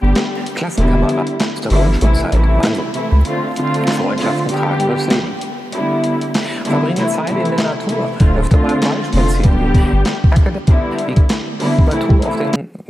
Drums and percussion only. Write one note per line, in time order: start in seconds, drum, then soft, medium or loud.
0.15 snare loud
0.15 clap medium
0.15 closed hi-hat medium
0.46 closed hi-hat medium
0.78 closed hi-hat medium
1.09 closed hi-hat medium
1.27 closed hi-hat medium
1.40 snare loud
1.40 clap medium
1.40 closed hi-hat loud
1.70 open hi-hat medium
2.01 closed hi-hat medium
2.32 closed hi-hat medium
2.63 snare loud
2.63 clap loud
2.63 closed hi-hat medium
2.94 closed hi-hat medium
3.25 closed hi-hat medium
3.56 closed hi-hat medium
3.74 closed hi-hat medium
3.87 snare loud
3.87 clap medium
3.87 closed hi-hat loud
4.18 open hi-hat medium
4.49 closed hi-hat medium
4.80 closed hi-hat medium
5.10 snare loud
5.10 clap medium
5.10 closed hi-hat medium
5.41 closed hi-hat medium
5.72 closed hi-hat medium
6.04 closed hi-hat medium
6.21 closed hi-hat medium
6.34 snare loud
6.34 clap medium
6.34 closed hi-hat loud
6.65 closed hi-hat medium
6.96 snare soft
6.96 closed hi-hat medium
7.27 closed hi-hat medium
7.45 closed hi-hat soft
7.58 snare loud
7.58 clap loud
7.58 closed hi-hat medium
7.89 closed hi-hat medium
8.20 kick loud
8.20 closed hi-hat medium
8.51 kick loud
8.51 closed hi-hat medium
8.69 closed hi-hat medium
8.82 snare loud
8.82 clap medium
8.82 closed hi-hat loud
9.13 open hi-hat medium
9.44 kick medium
9.44 closed hi-hat medium
9.74 kick medium
9.74 closed hi-hat medium
10.05 snare loud
10.05 clap medium
10.05 closed hi-hat medium
10.24 kick medium
10.36 kick medium
10.36 closed hi-hat medium
10.67 kick loud
10.67 closed hi-hat medium
10.99 closed hi-hat medium
11.16 kick loud
11.16 closed hi-hat medium
11.29 snare loud
11.29 clap medium
11.29 closed hi-hat loud
11.60 open hi-hat medium
11.79 kick loud
11.91 closed hi-hat medium
12.10 kick medium
12.22 closed hi-hat medium